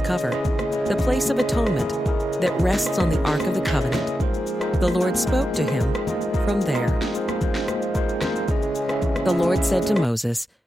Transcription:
Already playing: tine electric piano C#3 C#4 E4 G#4 D#5, harmonium E3 G#3 C#4 G#4 D#5
0.05 shaker
0.18 shaker
0.31 tine electric piano C#3 C#4 E4 G#4 D#5, cross-stick, shaker
0.45 kick, low conga, shaker
0.59 cross-stick, high conga, shaker
0.71 tine electric piano C#3 C#4 E4 G#4 D#5, shaker
0.86 high conga, shaker
0.98 tine electric piano C#3 C#4 E4 G#4 D#5, kick, low conga, shaker
1.13 shaker
1.26 high conga, shaker
1.39 cross-stick, shaker
1.51 tine electric piano C#3 C#4 E4 G#4 D#5, kick, shaker
1.66 cross-stick, shaker
1.78 tine electric piano C#3 C#4 E4 G#4 A#4, high conga, low conga, shaker
1.93 shaker
2.05 tine electric piano C#3 C#4 E4 G#4 A#4, kick, shaker
2.20 shaker
2.33 shaker
2.45 tine electric piano C#3 C#4 E4 G#4 D#5, cross-stick, shaker
2.59 kick, low conga, shaker
2.73 snare, high conga, shaker
2.85 tine electric piano C#3 C#4 E4 G#4 D#5, cross-stick, shaker
3.00 kick, cross-stick, high conga, shaker
3.12 tine electric piano C#3 C#4 E4 G#4 A#4, kick, low conga, shaker
3.27 snare, shaker
3.40 cross-stick, high conga, shaker
3.54 shaker
3.66 tine electric piano C#3 C#4 E4 G#4 E5, kick, clap, shaker
3.81 shaker
3.92 tine electric piano C#3 C#4 E4 G#4 D#5, cross-stick, snare, high conga, low conga, shaker
4.07 shaker
4.19 harmonium F3 A#3 C4, tine electric piano G#3 D#4 F4 A#4 C5, kick, shaker
4.34 shaker
4.47 shaker
4.60 tine electric piano G#3 D#4 F4 A#4 C5, cross-stick, shaker
4.74 kick, low conga, shaker
4.88 cross-stick, high conga, shaker
4.99 tine electric piano G#3 D#4 F4 A#4 C5, shaker
5.14 high conga, shaker
5.26 tine electric piano G#3 D#4 F4 A#4 C5, kick, low conga, shaker
5.41 shaker
5.54 high conga, shaker
5.68 cross-stick, shaker
5.80 tine electric piano G#3 D#4 F4 A#4 D#5, kick, shaker
5.95 cross-stick, shaker
6.07 tine electric piano G#3 D#4 F4 A#4 D#5, high conga, low conga, shaker
6.21 shaker
6.33 tine electric piano G#3 D#4 F4 A#4 D#5, kick, shaker
6.48 shaker
6.61 shaker
6.74 tine electric piano G#3 D#4 F4 A#4 D#5, cross-stick, shaker
6.88 kick, low conga, shaker
7.02 snare, high conga, shaker
7.14 tine electric piano G#3 D#4 F4 A#4 C5, shaker
7.29 cross-stick, high conga, shaker
7.40 tine electric piano G#3 D#4 F4 A#4 C5, kick, low conga, shaker
7.55 snare, shaker
7.68 cross-stick, high conga, shaker
7.82 shaker
7.94 tine electric piano G#3 D#4 F4 A#4 C5, kick, shaker
8.09 shaker
8.21 tine electric piano G#3 D#4 F4 A#4 C5, cross-stick, snare, high conga, low conga, shaker
8.36 shaker
8.48 tine electric piano C#3 C#4 E4 G#4 D#5, harmonium E3 G#3 C#4 G#4, kick, shaker
8.62 shaker
8.75 shaker
8.88 tine electric piano C#3 C#4 E4 G#4 E5, cross-stick, shaker
9.02 kick, low conga, shaker
9.16 cross-stick, high conga, shaker
9.28 tine electric piano C#3 C#4 E4 G#4 E5, shaker
9.43 high conga, shaker
9.54 tine electric piano C#3 C#4 E4 G#4 E5, kick, low conga, shaker
9.70 shaker
9.82 high conga, shaker
9.96 cross-stick, shaker

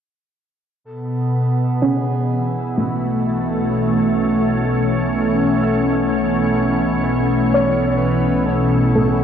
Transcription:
0.84 synth drone B1, ambient pad B2, soft synth lead A4
1.81 synth pluck C#4, soft synth lead G#4
2.18 ambient pad E3
2.75 ambient pad A3, synth pluck A3, soft synth lead F#4
3.37 ambient pad C#4
4.65 soft synth lead A4
5.63 synth pluck E6
7.03 soft synth lead C#5
7.54 synth pluck C#5
7.97 soft synth lead B4
8.45 soft synth lead A4
8.95 synth pluck A3

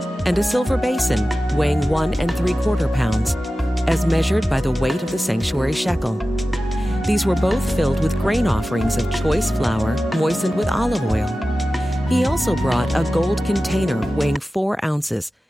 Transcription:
Already playing: tine electric piano G#3 A#3 C#4 F4 A#4, soft synth lead D#5
0.01 marimba C#4, shaker
0.19 kick, closed hi-hat, shaker
0.32 analog synth bass A#1, marimba G#3, soft synth lead G#5, djembe slap, djembe tone
0.51 closed hi-hat, shaker
0.65 analog synth bass B1, tine electric piano F#3 B3 D#4 F#4, marimba F#4, soft synth lead F#5, kick, djembe tone, shaker
0.84 closed hi-hat, shaker
0.98 analog synth bass B1, marimba D#4, low woodblock
1.16 closed hi-hat, djembe slap, shaker
1.31 cross-stick, shaker
1.49 marimba B3, closed hi-hat, shaker
1.63 analog synth bass D#2, marimba F#3, soft synth lead F5
1.82 analog synth bass F#1, marimba F#4, kick, closed hi-hat, shaker
1.95 marimba D#4, soft synth lead D#5, shaker
2.14 closed hi-hat, djembe slap, djembe bass, shaker
2.27 analog synth bass B1, marimba B3, soft synth lead C#5, cross-stick, djembe slap, djembe tone
2.46 tine electric piano F#3 B3 D#4 B4, closed hi-hat, djembe slap, djembe bass, shaker
2.62 marimba F#3, shaker
2.80 closed hi-hat, shaker
2.93 marimba F#4, soft synth lead F#5, djembe slap
3.12 analog synth bass B1, closed hi-hat, shaker
3.25 analog synth bass B1, tine electric piano F#3 B3 D#4, soft synth lead F5, kick, djembe tone, shaker
3.29 tine electric piano F#4
3.44 marimba D#4, closed hi-hat, shaker
3.59 analog synth bass B1, marimba B3, djembe bass, low woodblock
3.77 closed hi-hat, djembe slap, shaker
3.91 marimba F#3, soft synth lead D#5, cross-stick, shaker
4.10 closed hi-hat, djembe bass, shaker
4.25 analog synth bass D#2
4.42 analog synth bass F#1, marimba F#4, kick, closed hi-hat, shaker
4.57 marimba D#4, soft synth lead B4, shaker
4.75 closed hi-hat, shaker
4.90 marimba B3, cross-stick, low woodblock
5.08 marimba F#3, closed hi-hat, djembe tone, shaker
5.23 marimba F#4, shaker
5.40 tine electric piano F#3 B3 D#4 F#4, marimba D#4, kick, closed hi-hat, shaker
5.55 analog synth bass B1, tine electric piano F#3 B3 D#4 F#4, marimba B3, djembe slap, djembe tone
5.73 closed hi-hat, shaker
5.86 analog synth bass F#1, analog synth pad C#3 F#3 G#3 A#3 F#4, tine electric piano G#3 A#3 C#4, marimba C#4, kick, djembe tone, shaker
5.90 tine electric piano F#4
6.06 closed hi-hat, shaker
6.20 analog synth bass F#1, marimba A#3, low woodblock
6.38 closed hi-hat, djembe slap, shaker
6.53 soft synth lead G#5, cross-stick, shaker
6.70 marimba G#3, closed hi-hat, shaker
6.85 analog synth bass A#1, marimba F#3, soft synth lead F#5
7.04 analog synth bass C#2, marimba C#4, kick, closed hi-hat, shaker
7.18 marimba A#3, soft synth lead F5, shaker
7.36 marimba F#3, closed hi-hat, djembe slap, djembe bass, shaker
7.50 analog synth bass F#1, marimba G#3, soft synth lead C#5, cross-stick, djembe slap, djembe tone
7.67 tine electric piano G#3 A#3 C#4 A#4, closed hi-hat, djembe slap, djembe bass, shaker
7.83 marimba F#3, shaker
8.02 closed hi-hat, shaker
8.15 marimba C#4, soft synth lead F#5, djembe slap
8.34 analog synth bass F#1, closed hi-hat, shaker
8.47 analog synth bass F#1, tine electric piano G#3 A#3 C#4 F#4, soft synth lead F5, kick, djembe tone, shaker
8.67 marimba A#3, closed hi-hat, shaker
8.80 analog synth bass F#1, marimba G#3, djembe bass, low woodblock
8.99 closed hi-hat, djembe slap, shaker
9.14 cross-stick, shaker
9.31 closed hi-hat, djembe bass, shaker
9.44 analog synth bass A#1, soft synth lead D#5
9.64 analog synth bass C#2, marimba C#4, kick, closed hi-hat, shaker
9.78 marimba A#3, soft synth lead C#5, shaker
9.97 closed hi-hat, shaker
10.11 marimba G#3, soft synth lead D#5, cross-stick, low woodblock
10.29 marimba F#3, tine electric piano G#3 A#3 C#4 A#4, closed hi-hat, djembe tone, shaker
10.45 marimba C#4, shaker
10.62 marimba A#3, kick, closed hi-hat, shaker
10.75 analog synth bass F#1, marimba G#3, soft synth lead G#5, djembe slap, djembe tone
10.95 closed hi-hat, shaker
11.08 analog synth bass C#2, analog synth pad C#3 F#3 B3, tine electric piano G#3 B3 D#4 F#4, marimba C#4, soft synth lead F#5, kick, djembe tone, shaker
11.27 closed hi-hat, shaker
11.42 analog synth bass C#2, marimba B3, soft synth lead F#5, low woodblock
11.60 closed hi-hat, djembe slap, shaker
11.74 cross-stick, shaker
11.92 marimba G#3, closed hi-hat, shaker
12.06 analog synth bass F#2, marimba F#3, soft synth lead B5
12.25 analog synth bass G#1, marimba C#4, kick, closed hi-hat, shaker
12.39 marimba B3, soft synth lead A#5, shaker
12.57 marimba F#3, closed hi-hat, djembe slap, djembe bass, shaker
12.71 analog synth bass C#2, soft synth lead C#5, cross-stick, djembe slap, djembe tone
12.90 tine electric piano G#3 B3 D#4 A#4, closed hi-hat, djembe slap, djembe bass, shaker
13.05 marimba F#3, shaker
13.23 closed hi-hat, shaker
13.37 marimba C#4, soft synth lead F#5, djembe slap
13.55 analog synth bass C#2, closed hi-hat, shaker
13.68 analog synth bass C#2, tine electric piano G#3 B3 D#4, analog synth pad A#4, djembe tone, shaker
13.73 tine electric piano F#4
13.88 marimba B3, closed hi-hat, shaker
14.02 analog synth bass C#2, marimba G#3, djembe bass, low woodblock
14.21 closed hi-hat, djembe slap, shaker

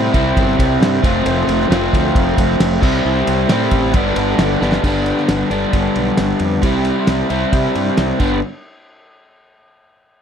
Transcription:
Already playing: overdriven electric guitar C3 G3 C4 E4
0.13 fingered electric bass C2, overdriven electric guitar C3 G3 C4 E4, kick, snare, ride
0.37 fingered electric bass G1, kick, ride
0.59 fingered electric bass C2, kick, ride
0.80 fingered electric bass G2, snare, ride
1.03 fingered electric bass F1, overdriven electric guitar F3 A3 C4 F4, kick, ride
1.25 fingered electric bass F1, ride
1.47 fingered electric bass F1, ride
1.61 snare
1.69 fingered electric bass F1, overdriven electric guitar F3 A3 C4 F4, snare, ride
1.93 fingered electric bass D2, kick, ride
2.15 fingered electric bass F1, kick, ride
2.38 fingered electric bass F1, kick, ride
2.60 fingered electric bass F1, snare, ride
2.81 fingered electric bass C2, overdriven electric guitar C3 G3 C4 E4, kick, crash
3.05 fingered electric bass C2
3.27 fingered electric bass C2, ride
3.49 fingered electric bass A2, overdriven electric guitar C3 G3 C4, snare, ride
3.53 overdriven electric guitar E4
3.71 fingered electric bass A1, kick, ride
3.93 fingered electric bass G1, overdriven electric guitar G2 D3 G3 B3, kick, ride
3.97 overdriven electric guitar D4
4.16 fingered electric bass G1, ride
4.38 fingered electric bass G1, snare, ride
4.61 fingered electric bass G1, overdriven electric guitar G2 D3 G3 B3 D4, snare
4.72 snare
4.83 fingered electric bass G1, overdriven electric guitar G2 D3 G3 B3, kick, crash
4.87 overdriven electric guitar D4
5.06 ride
5.18 snare
5.29 fingered electric bass G1, snare, ride
5.50 fingered electric bass G1, overdriven electric guitar G2 D3 G3 B3 D4, ride
5.73 fingered electric bass G1, kick, ride
5.96 fingered electric bass B1, ride
6.17 fingered electric bass G1, snare, ride
6.39 fingered electric bass F2, ride
6.63 fingered electric bass C2, overdriven electric guitar C3 G3 C4 E4, kick, ride
6.85 ride
7.07 fingered electric bass C2, snare, ride
7.30 fingered electric bass C2, overdriven electric guitar C3 G3 C4 E4, ride
7.52 fingered electric bass C3, kick, ride
7.75 fingered electric bass G2, ride
7.97 fingered electric bass C2, snare, ride
8.20 fingered electric bass G1, overdriven electric guitar G2 D3 G3 B3 D4, kick, crash

